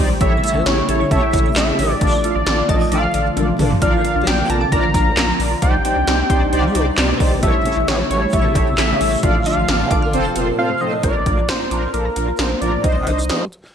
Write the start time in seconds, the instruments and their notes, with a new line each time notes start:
Already playing: analog synth pad A#2 G3 C4 D#4, downlifter
0.00 sub bass C2
0.09 synth pluck G3
0.20 sub bass A1, analog synth pad C#3 G3 A3 E4, synth pluck E3, analog polysynth E4 G4 A4 C#5, analog synth lead E5, kick, closed hi-hat
0.32 synth pluck G3
0.43 synth pluck A3, analog polysynth E4 G4 A4 C#5, closed hi-hat
0.55 sub bass A1, synth pluck C#4
0.66 sub bass A1, synth pluck E4, analog polysynth E4 G4 A4 C#5, analog synth lead C#5, snare, closed hi-hat
0.77 synth pluck G4
0.89 sub bass A1, analog polysynth E4 G4 A4 C#5, synth pluck A4, analog synth lead C#5, closed hi-hat
1.00 synth pluck C#5
1.11 sub bass A1, analog polysynth E4 G4 A4 C#5, synth pluck A4, analog synth lead E5, kick, closed hi-hat
1.23 synth pluck G4
1.33 sub bass A1, analog polysynth E4 G4 A4 C#5, synth pluck E4, kick, closed hi-hat
1.56 sub bass A1, synth pluck A3, analog polysynth E4 G4 A4 C#5, analog synth lead E5, snare, clap, closed hi-hat
1.68 synth pluck G3
1.79 sub bass A1, synth pluck E3, analog polysynth E4 G4 A4 C#5, open hi-hat
1.90 synth pluck G3, analog synth lead D5
2.01 sub bass A1, analog synth pad D3 F3 F4, synth pluck D3, analog polysynth D4 F4 A4 D5, analog synth lead D5, kick, closed hi-hat
2.13 synth pluck F3
2.24 synth pluck A3, analog polysynth D4 F4 A4 F5, closed hi-hat
2.35 sub bass A1, synth pluck D4, analog synth lead D5
2.46 sub bass A1, analog polysynth D4 F4 A4 D5, synth pluck D5, snare, closed hi-hat
2.58 synth pluck F5
2.69 sub bass A1, analog polysynth D4 F4 A4 D5, analog synth lead D#5, synth pluck A5, kick, closed hi-hat
2.80 synth pluck D6
2.92 sub bass A1, analog polysynth D4 F4 A4 D5, analog synth lead F5, synth pluck A5, closed hi-hat
3.03 synth pluck F5
3.14 sub bass A1, analog polysynth D4 F4 A4 D5, synth pluck D5, closed hi-hat
3.37 sub bass A1, synth pluck A3, analog polysynth D4 F4 A4 D5, closed hi-hat, high tom
3.48 synth pluck F3
3.59 sub bass A1, synth pluck D3, analog polysynth D4 F4 A4 D5, mid tom, open hi-hat
3.71 synth pluck F3, floor tom
3.82 sub bass A#1, synth pluck D3, analog synth pad F3 A#3, analog polysynth D4 F4 A#4 D5, analog synth lead F5, kick, closed hi-hat
3.93 synth pluck F3
4.04 synth pluck A#3, analog polysynth D4 F4 A#4 F5, closed hi-hat
4.16 sub bass A#1, synth pluck D4
4.27 sub bass A#1, analog polysynth D4 F4 A#4 D5, synth pluck D5, analog synth lead G5, snare, closed hi-hat
4.38 synth pluck F5
4.49 sub bass A#1, analog polysynth D4 F4 A#4 D5, analog synth lead A5, synth pluck A#5, closed hi-hat
4.61 synth pluck D6
4.72 sub bass A#1, analog polysynth D4 F4 A#4 D5, synth pluck A#5, analog synth lead A#5, kick, closed hi-hat
4.83 synth pluck F5
4.94 sub bass A#1, analog polysynth D4 F4 A#4 F5, synth pluck D5, kick, closed hi-hat
5.17 sub bass A#1, synth pluck A#3, analog polysynth D4 F4 A#4 F5, snare, clap, closed hi-hat
5.28 synth pluck F3
5.39 sub bass A#1, synth pluck D3, analog polysynth D4 F4 A#4 D5, open hi-hat
5.51 synth pluck F3
5.62 sub bass C2, synth pluck D#3, analog synth pad G3 C4 D4 D#4, analog polysynth D#4 G4 C5 D5, analog synth lead G5, kick, closed hi-hat
5.73 synth pluck G3
5.85 synth pluck C4, analog polysynth D#4 G4 C5 D5, closed hi-hat
5.96 sub bass C2, synth pluck D4
6.07 sub bass C2, synth pluck D#4, analog polysynth D#4 G4 C5 D5, snare, closed hi-hat
6.19 synth pluck G4
6.30 sub bass C2, analog polysynth D#4 G4 C5 D5, synth pluck C5, kick, closed hi-hat
6.41 synth pluck D5
6.52 sub bass C2, analog polysynth D#4 G4 C5 D5, synth pluck C5, closed hi-hat
6.64 synth pluck G4, analog synth lead F5
6.75 sub bass C2, analog polysynth D#4 G4 C5 D5, synth pluck D#4, closed hi-hat
6.98 sub bass C2, synth pluck C4, analog polysynth D#4 G4 C5 D5, snare, clap, closed hi-hat
7.09 synth pluck G3
7.20 sub bass C2, synth pluck D#3, analog polysynth D#4 G4 C5 D5, kick, open hi-hat
7.32 synth pluck G3
7.43 sub bass A1, analog synth pad C#3 G3 A3 E4, synth pluck G3, analog polysynth E4 G4 A4 C#5, analog synth lead E5, kick, closed hi-hat
7.54 synth pluck A3
7.65 synth pluck C#4, analog polysynth E4 G4 A4 C#5, closed hi-hat
7.77 sub bass A1, synth pluck E4
7.88 sub bass A1, analog polysynth E4 G4 A4 C#5, synth pluck G4, analog synth lead C#5, snare, closed hi-hat
7.99 synth pluck A4
8.10 sub bass A1, analog polysynth E4 G4 A4 C#5, synth pluck C#5, analog synth lead C#5, closed hi-hat
8.22 synth pluck E5
8.33 sub bass A1, analog polysynth E4 G4 A4 C#5, synth pluck C#5, analog synth lead E5, kick, closed hi-hat
8.44 synth pluck A4
8.55 sub bass A1, analog polysynth E4 G4 A4 C#5, synth pluck G4, kick, closed hi-hat
8.78 sub bass A1, synth pluck C#4, analog polysynth E4 G4 A4 C#5, analog synth lead E5, snare, clap, closed hi-hat
8.89 synth pluck A3
9.01 sub bass A1, synth pluck G3, analog polysynth E4 G4 A4 C#5, open hi-hat
9.12 synth pluck A3
9.23 sub bass A1, analog synth pad D3 F3 F4, synth pluck F3, analog polysynth D4 F4 A4 D5, analog synth lead F5, kick, closed hi-hat
9.34 synth pluck A3
9.46 analog polysynth D4 F4 A4 D5, synth pluck D4, analog synth lead F5, closed hi-hat
9.57 sub bass A1, synth pluck F4
9.68 sub bass A1, analog polysynth D4 F4 A4 D5, synth pluck F5, snare, closed hi-hat
9.80 synth pluck A5
9.91 sub bass A1, analog polysynth D4 F4 A4 D5, synth pluck D6, kick, closed hi-hat
10.02 synth pluck F6
10.13 sub bass F1, analog synth pad C3, analog polysynth C4 F4 A4 C5, synth pluck C6, closed hi-hat
10.25 synth pluck A5
10.36 sub bass F1, analog polysynth C4 F4 A4 C5, synth pluck F5, closed hi-hat
10.58 synth pluck C4, analog polysynth C4 F4 A4 C5, analog synth lead F5
10.70 synth pluck A3
10.81 synth pluck F3, analog polysynth C4 F4 A4 C5, analog synth lead D#5
10.92 synth pluck A3
11.03 sub bass A#1, synth pluck F3, analog polysynth D4 F4 A#4, analog synth lead D5, kick, closed hi-hat
11.15 synth pluck A#3
11.26 sub bass A#1, synth pluck D4, analog polysynth D4 F4 A#4, kick, closed hi-hat
11.37 synth pluck F4
11.48 analog polysynth D4 F4 C5, analog synth lead C5, synth pluck F5, snare, closed hi-hat
11.60 synth pluck A#5
11.71 sub bass A#1, analog polysynth D4 F4 A#4, synth pluck D6, closed hi-hat
11.82 synth pluck F6
11.93 sub bass A#1, analog polysynth D4 F4 A4, analog synth lead A#4, synth pluck D6, closed hi-hat
12.05 synth pluck A#5
12.16 sub bass A#1, analog polysynth D4 F4 A#4, synth pluck F5, closed hi-hat
12.28 synth pluck F4
12.39 sub bass A#1, analog polysynth D4 F4 A#4, synth pluck D4, analog synth lead C5, snare, closed hi-hat
12.50 synth pluck A#3
12.61 sub bass A#1, synth pluck F3, analog polysynth D4 F4 A#4, analog synth lead D5, closed hi-hat
12.73 synth pluck A#3
12.84 sub bass C2, synth pluck G3, analog polysynth D4 D#4 C5, analog synth lead D#5, kick, closed hi-hat
12.96 synth pluck C4
13.06 sub bass C2, analog polysynth D4 D#4 C5, synth pluck D4, closed hi-hat
13.18 synth pluck D#4
13.29 analog polysynth D4 D#4 C5, synth pluck G4, snare, closed hi-hat
13.41 synth pluck C5